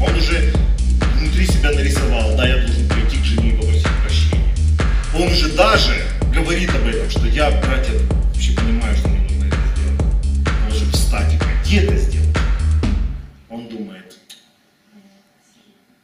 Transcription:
0.07 kick, clap, closed hi-hat
0.31 sub bass B1, open hi-hat, ride
0.43 closed hi-hat
0.55 kick, closed hi-hat
0.78 sub bass B1, open hi-hat, ride
0.90 closed hi-hat
1.02 kick, clap, closed hi-hat
1.26 sub bass B1, open hi-hat, ride
1.37 closed hi-hat
1.49 kick, closed hi-hat
1.61 closed hi-hat
1.73 sub bass C#2, open hi-hat, ride
1.85 closed hi-hat
1.96 kick, clap, closed hi-hat
2.20 sub bass C#2, open hi-hat, ride
2.32 closed hi-hat
2.44 kick, closed hi-hat
2.67 sub bass C#2, open hi-hat, ride
2.79 closed hi-hat
2.91 kick, clap, closed hi-hat
3.15 sub bass C#2, open hi-hat, ride
3.26 open hi-hat
3.38 kick, closed hi-hat
3.50 closed hi-hat
3.62 sub bass D#2, open hi-hat, ride
3.74 closed hi-hat
3.85 kick, clap, closed hi-hat
3.97 closed hi-hat
4.09 sub bass D#2, open hi-hat, ride
4.21 closed hi-hat
4.33 kick, closed hi-hat
4.56 sub bass D#2, open hi-hat, ride
4.68 closed hi-hat
4.80 kick, clap, closed hi-hat
5.04 sub bass D#1, open hi-hat, ride
5.15 closed hi-hat
5.27 kick, closed hi-hat, crash
5.51 sub bass F#1, open hi-hat
5.63 closed hi-hat
5.74 kick, clap, closed hi-hat
5.98 sub bass F#1, open hi-hat
6.10 closed hi-hat
6.22 kick, closed hi-hat
6.33 closed hi-hat
6.45 sub bass F#1, open hi-hat
6.57 closed hi-hat
6.69 kick, clap, closed hi-hat
6.92 sub bass F#1, open hi-hat
7.04 open hi-hat
7.16 kick, closed hi-hat
7.40 sub bass B1, open hi-hat
7.52 closed hi-hat
7.63 kick, clap, closed hi-hat
7.87 sub bass B1, open hi-hat
7.99 closed hi-hat
8.11 kick, closed hi-hat
8.22 closed hi-hat
8.34 sub bass B1, open hi-hat
8.46 closed hi-hat
8.58 kick, clap, closed hi-hat
8.81 sub bass B1, open hi-hat
8.93 closed hi-hat
9.05 kick, closed hi-hat
9.29 sub bass C#2, open hi-hat
9.41 closed hi-hat
9.52 kick, clap, closed hi-hat
9.76 sub bass C#2, open hi-hat
9.88 closed hi-hat
10.00 kick, closed hi-hat
10.11 closed hi-hat
10.23 sub bass C#2, open hi-hat
10.35 closed hi-hat
10.47 kick, clap, closed hi-hat
10.70 sub bass C#2, open hi-hat
10.82 open hi-hat
10.94 kick, closed hi-hat
11.18 sub bass D#2, open hi-hat
11.29 closed hi-hat
11.41 kick, clap, closed hi-hat
11.65 sub bass D#2, open hi-hat
11.77 closed hi-hat
11.89 kick, closed hi-hat
12.00 closed hi-hat
12.12 sub bass D#2, open hi-hat
12.24 closed hi-hat
12.36 kick, clap, closed hi-hat
12.59 sub bass D#2, open hi-hat
12.71 closed hi-hat
12.83 sub bass F#1, snare, floor tom

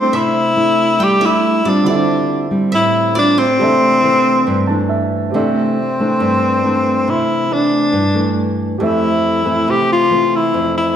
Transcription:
Already playing: nylon-string guitar G3 A3 D4 E4, tenor saxophone C4, grand piano C4 G4 A4 D5 E5, koto C5 D5 E5
0.13 nylon-string guitar C3, tenor saxophone E4, koto E5
0.56 nylon-string guitar A3 D4 E4
0.99 nylon-string guitar G3, koto G5
1.03 tenor saxophone G4
1.20 nylon-string guitar A3 D4 E4, koto E5
1.26 tenor saxophone E4
1.65 nylon-string guitar G3 C4 F4, koto D5
1.69 tenor saxophone D4
1.84 grand piano D3 E4 G4 A4, nylon-string guitar D3, koto D5
1.89 tenor saxophone D4, grand piano C5 E5
2.51 nylon-string guitar G3 C4
2.72 nylon-string guitar A2, tenor saxophone E4, koto E5
3.15 nylon-string guitar G3 C4 F4, tenor saxophone D4, koto D5
3.38 tenor saxophone C4, koto C5
3.57 nylon-string guitar C3 E3 A3, grand piano C4 G4 A4
3.61 nylon-string guitar D4, grand piano D5 E5
4.03 nylon-string guitar E3 A3 D4
4.47 nylon-string guitar G2
4.67 nylon-string guitar E3 A3 D4, grand piano A5
4.89 grand piano E5
5.30 grand piano C4 G4 A4
5.34 nylon-string guitar C3 E3 A3 D4, tenor saxophone C4, grand piano D5 E5
5.99 nylon-string guitar E3 A3 D4
6.20 nylon-string guitar G2
6.64 nylon-string guitar E3 A3 D4
7.08 nylon-string guitar C3, tenor saxophone E4
7.50 nylon-string guitar E3 A3 D4, tenor saxophone D4
7.93 nylon-string guitar G2
8.14 nylon-string guitar E3 A3 D4
8.78 nylon-string guitar F2 E3 A3 C4, grand piano G4 A4 C5
8.83 tenor saxophone E4, grand piano E5
9.45 nylon-string guitar E3 A3 C4
9.68 nylon-string guitar C3, tenor saxophone G4
9.93 tenor saxophone F4
10.11 nylon-string guitar E3 A3 C4
10.36 tenor saxophone E4
10.54 nylon-string guitar F2
10.78 tenor saxophone E4

